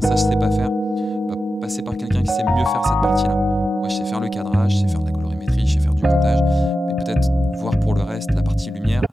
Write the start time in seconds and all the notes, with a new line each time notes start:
0.02 G#1 G#3 D#4 A#4 B4 F#5
1.92 muted fingered electric bass stroke
2.10 F#1
2.28 C#5 F#5, muted fingered electric bass stroke
2.47 F1 F5 A#5
2.66 G#5 C#6
2.84 G#1 A#5 D#6
3.02 G1 F#3 D#4 B4 C#5 F#5
3.09 G3
4.54 G2
4.91 D#2
5.48 B1
5.67 D2
6.03 C#2 F3 C#4 C5 D#5 F5
6.98 muted fingered electric bass stroke
7.16 C2
7.53 muted fingered electric bass stroke
7.72 G#1
8.29 G#1
8.84 G1
9.02 F#1 F#3 C#4 G#4 A#4